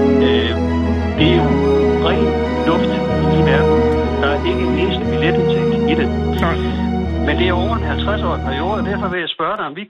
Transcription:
Already playing: E2 B2 G#3 B3 C#4 G#4 E5
0.08 E5
0.23 B3 E4 B4
0.40 E5
0.55 G#3 B3 B4 G#5
0.71 B5
0.87 G#3 A#3 G#5
1.03 E5
1.18 D#2 B3 D#4 G#4 D#5 F#5
1.35 F#5
1.50 F#3 C#4 B5
1.66 D#6
1.81 B3 B5
1.98 F#5
2.13 A#3 F#4 A#4 D#5
2.30 F#5
2.45 G#3 B3 B4 B5
2.61 D#6
2.77 F#3 B5
2.92 F#5
3.08 D#2 F#3 A#4 D#5
3.25 F#5
3.41 D#3 G#3 B5
3.58 D#6
3.73 B2 A#3 B5
3.90 F#5
4.05 B3 F#4 G#4 D#5
4.21 F#5
4.37 B3 F#4 B5
4.53 D#6
4.69 F#3 B5
4.85 F#5
5.02 D#2 A#3 A#4 D#5 F#5
5.19 F#5
5.36 F#3 A#5
5.52 D#6
5.69 G#3 A#3 A#5
5.86 F#5
6.02 F#4 G#4 D#5
6.20 F#5
6.35 F#3 A#3 F#4 A#5
6.53 D#6
6.70 F#3 G#4 A#5
6.87 F#4 F#5
7.04 D#2 A#3 E4 D#5
7.22 F#5
7.39 A#2 A#5
7.56 D#6
7.73 A#3 D#4 A#5
7.92 F#5
8.09 F#4 D#5
8.30 F#5
8.44 A#3 F#5 A#5
8.66 D#6
8.81 F#3 A#5
9.01 F#5

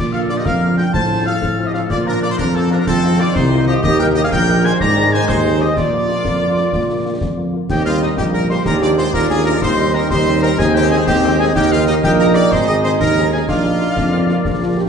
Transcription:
Already playing: A#2 F3 D4 D6
0.12 A#3 D4 F4 A4 F5 F6
0.29 A#3 D4 F4 D5 D6, snare
0.37 G4 D#5 D#6
0.45 F2 A#4 F5 F6, concert bass drum, snare
0.62 A#3 D4 F4
0.77 A#3 D4 F4 A#4 G5 G6, snare
0.93 A2 C4 C5 A5 A6, concert bass drum, snare
1.10 F3 C4 F4
1.25 F3 C4 F4 A4 F5 F6
1.42 A2, concert bass drum, snare
1.59 F3 C4 F4
1.66 G4 D#5 D#6
1.74 F3 C4 F4 A4 F5 F6, snare
1.90 A#2 F3 A#3 F4 D5 D6, concert bass drum, snare, crash
2.06 F3 D4 F4 A#4 A#5
2.22 F3 D4 F4 D5 D6, snare
2.30 D#4 C5 C6
2.38 F2 D4 A#4 A#5, concert bass drum, snare
2.55 F3 C4 D4 F4 A4 A5
2.70 F3 D4 F4 A#4 A#5, snare
2.78 D4 A#4 A#5
2.86 F2 D#3 C4 A4 A5, concert bass drum, snare
3.03 F3 D#4 F4
3.19 F3 D#4 F4 D5 D6
3.34 C2 D#4 C5 C6, concert bass drum, snare
3.51 F3 D#4 F4
3.66 F3 D#4 F4 G4 D#5 D#6, snare
3.83 D#2 A#3 G4 D#5 D#6, concert bass drum, snare, crash
3.99 A#3 D#4 G4 A#4 G5 G6
4.16 A#3 D#4 G4 D#5 D#6, snare
4.23 G#4 F5 F6
4.32 A#1 A#4 G5 G6, concert bass drum, snare
4.48 A#3 D#4 G4
4.64 A#3 D#4 G4 C5 G#5 G#6, snare
4.80 G#2 D#3 G#3 D5 A#5 A#6, concert bass drum, snare
4.96 C4 D#4 G#4
5.12 C4 D#4 G#4 C5 G#5 G#6
5.28 D#2 D#4 C5 C6, concert bass drum, snare
5.45 C4 D#4 G#4
5.60 C4 D#4 G4 G#4 D#5 D#6, snare
5.76 A#2 F3 A#3 F4 D5 D6, concert bass drum, snare, crash
5.92 A#3 F4
6.09 A#3 F4, snare
6.25 F2, concert bass drum, snare
6.41 A#3 F4
6.57 A#3 F4, snare
6.73 A#2, concert bass drum, snare
6.89 A#3 F4
7.05 A#3 F4
7.21 F2, concert bass drum, snare
7.37 A#3 F4
7.53 A#3 F4
7.69 D#2 G3 A#3 C4 G4 D#5 G5, concert bass drum, snare, crash
7.85 G3 A#3 D#4 F4 F5, snare
8.01 G3 A#3 D#4 D#5, snare
8.17 A#1 A#3 G4 D#5 G5, concert bass drum, snare
8.33 G3 A#3 D#4 A#4 A#5, snare
8.49 G3 A#3 D#4 C5 C6, snare
8.66 D#2 G#3 D4 G4 G#4 A#4 D5 A#5, concert bass drum, snare
8.82 G#3 D4 F4 D5 D6
8.97 G#3 D4 F4 C5 C6, snare
9.13 D#2 F4 G#4 A#4 D5 A#5, concert bass drum, snare
9.30 G#3 D4 F4 G#4 G#5
9.46 G#3 D4 F4 A#4 A#5
9.61 D#2 G3 C4 D#4 G4 C5 D#5 C6, concert bass drum, snare, crash
9.78 G3 C4 D#4, snare
9.94 G3 C4 D#4 A#4 A#5, snare
10.10 D#2 G4 C5 D#5 C6, concert bass drum, snare
10.27 G3 C4 D#4, snare
10.42 G3 C4 D#4 A#4 A#5, snare
10.58 D#2 G#3 C4 G#4 C5 D#5 G#5, concert bass drum, snare
10.74 G#3 C4 D#4 G4 G5
10.91 G#3 C4 D#4 G#4 G#5, snare
11.07 D#2 C4 G4 G5, concert bass drum, snare
11.23 G#3 C4 D#4
11.39 G#3 C4 D#4 G#4 G#5
11.55 D#2 A#3 D#4 G4 A#4 D#5 G5, concert bass drum, snare, crash
11.71 A#3 D#4 F4 G4 F5, snare
11.87 A#3 D#4 G4 D#5, snare
12.03 A#1 A#3 G4 A#4 D#5 G5, concert bass drum, snare
12.19 A#3 D#4 G4 A#4 A#5, snare
12.34 A#3 D#4 G4 D5 D6, snare
12.51 G#1 G#3 C4 G#4 C5 D#5 C6, concert bass drum, snare
12.67 C4 D#4 G#4 D#5 D#6
12.84 C4 D#4 G#4 C5 C6, snare
12.99 D#2 D#4 A#4 A#5, concert bass drum, snare
13.17 C4 D#4 G#4
13.32 C4 D#4 G#4 G#5
13.48 A#1 A#3 D4 F4 A#4 D5 F5, concert bass drum, snare, crash
13.64 A#3 D4 F4, snare
13.81 A#3 D4 F4, snare
13.96 F2 D4, concert bass drum, snare
14.13 A#3 C4 D4 F4, snare
14.29 A#3 D4 F4, snare
14.44 A#1 D4, concert bass drum, snare
14.61 A#3 D4 F4
14.77 A#3 D4 F4 G4

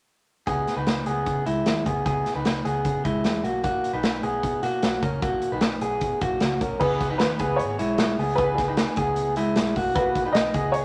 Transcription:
0.47 C#2 B3 G#4, kick, closed hi-hat
0.67 snare, closed hi-hat
0.76 C#2 D#4 B4
0.87 snare, closed hi-hat
1.06 C#2 B3 G#4, closed hi-hat
1.26 C#3, kick, closed hi-hat
1.46 C#2 G#3 E4, closed hi-hat
1.66 snare, closed hi-hat
1.86 C#2 B3 G#4, kick, closed hi-hat
2.06 C#2 B3 G#4, kick, closed hi-hat
2.26 snare, closed hi-hat
2.35 C#2 D#4 B4
2.45 snare, closed hi-hat
2.65 C#2 B3 G#4, closed hi-hat
2.85 C#3, kick, closed hi-hat
3.05 C#2 G#3 E4, kick, closed hi-hat
3.24 E2, snare, closed hi-hat
3.44 B1 A#3 F#4, closed hi-hat
3.64 A#3 F#4, kick, closed hi-hat
3.84 closed hi-hat
3.93 B1 D#4 B4
4.03 snare, closed hi-hat
4.23 B1 B3 G#4, closed hi-hat
4.43 B2, kick, closed hi-hat
4.63 B2 A#3 F#4, closed hi-hat
4.83 B1, snare, closed hi-hat
5.03 C#2 C#4 A#4, kick, closed hi-hat
5.22 B1 A#3 F#4, kick, closed hi-hat
5.42 closed hi-hat
5.52 B1 D#4 B4
5.61 snare, closed hi-hat
5.81 B1 B3 G#4, closed hi-hat
6.01 B2, kick, closed hi-hat
6.21 B1 A#3 F#4, kick, closed hi-hat
6.40 C#2, snare, closed hi-hat
6.61 C#4 A#4, kick, closed hi-hat
6.80 C#2 B3 G#4 B4, kick, crash
7.01 kick, closed hi-hat
7.10 D#4 B4
7.18 D#2 B4, snare, closed hi-hat
7.39 C#2 B3 G#4, kick, closed hi-hat
7.56 G#1 C#5, closed hi-hat
7.79 B1 G#3 E4, closed hi-hat
7.98 B1, snare, closed hi-hat
8.19 C#2 B3 G#4, open hi-hat
8.35 C#2 G#4 B4, kick, closed hi-hat
8.40 B3
8.55 G#4, kick, snare, closed hi-hat
8.68 D#4 B4
8.77 snare, closed hi-hat
8.96 C#2 B3 G#4, kick, closed hi-hat
9.16 closed hi-hat
9.36 G#3 E4, closed hi-hat
9.56 B1, snare, closed hi-hat
9.76 B1 A#3 F#4, kick, open hi-hat
9.95 A#3 F#4 B4, kick, closed hi-hat
10.15 kick, closed hi-hat
10.25 D#4 B4
10.33 B1 D#5, snare, closed hi-hat
10.54 C#2 B3 G#4, kick, closed hi-hat
10.72 C#5, closed hi-hat

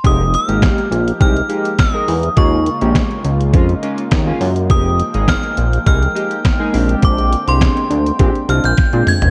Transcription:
0.04 F1 F3 G#3 A#3 D#4 G4 D#6, kick, closed hi-hat
0.34 F6, closed hi-hat
0.48 G#1 G#3 A#3 D#4 G4, closed hi-hat
0.62 kick, snare, clap, closed hi-hat
0.78 closed hi-hat
0.91 A#1, closed hi-hat
1.08 closed hi-hat
1.20 C2 G#3 A#3 D#4 G4 F6, kick, closed hi-hat
1.36 closed hi-hat
1.49 G#3 A#3 D#4 G4, closed hi-hat
1.65 closed hi-hat
1.79 D#6, kick, snare, clap, closed hi-hat
1.94 G#3 A#3 D#4 A#4
2.08 E2, open hi-hat
2.23 closed hi-hat
2.36 D#2 C#3 G#3 A#3 C#4 F4 C#6, kick, closed hi-hat
2.66 closed hi-hat
2.81 A#1 G#3 A#3 C#4 G4, closed hi-hat
2.95 kick, snare, clap, closed hi-hat
3.11 closed hi-hat
3.25 C#2, closed hi-hat
3.41 closed hi-hat
3.53 F2 G#3 A#3 C#4 F4, kick, closed hi-hat
3.69 closed hi-hat
3.83 G#3 A#3 C#4 F4, closed hi-hat
3.98 closed hi-hat
4.11 D#2, kick, snare, clap, closed hi-hat
4.27 G#3 A#3 C#4 F4
4.41 F#2, open hi-hat
4.56 closed hi-hat
4.69 F1 F3 G#3 A#3 D#4 G4 G5 D#6, kick, closed hi-hat
5.00 closed hi-hat
5.14 G#1 G#3 A#3 D#4 G#4, closed hi-hat
5.28 F6, kick, snare, clap, closed hi-hat
5.43 closed hi-hat
5.57 A#1, closed hi-hat
5.73 closed hi-hat
5.86 C2 G#3 A#3 D#4 G#4 F6, kick, closed hi-hat
6.03 closed hi-hat
6.15 G#3 A#3 D#4 G4, closed hi-hat
6.31 closed hi-hat
6.45 kick, snare, clap, closed hi-hat
6.59 G#3 A#3 D#4 G#4
6.73 A#1 D3 G#3 C4 D4 G4, open hi-hat
6.89 closed hi-hat
7.02 A#1 D6, kick, closed hi-hat
7.18 closed hi-hat
7.32 closed hi-hat
7.47 C2 G#3 C4 D4 G4 C6, closed hi-hat
7.61 kick, snare, clap, closed hi-hat
7.77 closed hi-hat
7.90 D2, closed hi-hat
8.06 closed hi-hat
8.19 A#1 G#3 C4 D4 G4, kick, closed hi-hat
8.35 closed hi-hat
8.48 C2 G#3 C4 D4 F4 F6, closed hi-hat
8.64 A#1 G6, closed hi-hat
8.77 kick, snare, closed hi-hat
8.93 A#2 G#3 C4 D4 F4, closed hi-hat
9.07 G#6, mid tom, open hi-hat
9.22 F#1, closed hi-hat, floor tom

